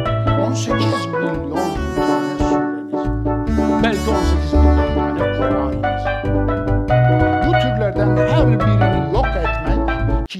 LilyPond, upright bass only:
\new Staff \with { instrumentName = "Upright bass" } { \clef bass \time 4/4 \key g \major \tempo 4 = 140 a,,8 a,4 a,8 r4 e,4 | d,8 d4 d8 r4 a,,4 | d,8. d,4 d,8. d,8. d,8. | g,,8. d,8 g,,4~ g,,16 g,,8. g,,16 g,,16 r16 |
b,,8. fis,8 b,,4~ b,,16 b,,8. b,,16 b,,16 r16 | a,,8. e,8 a,,4~ a,,16 a,,8. a,,16 a,,16 r16 | }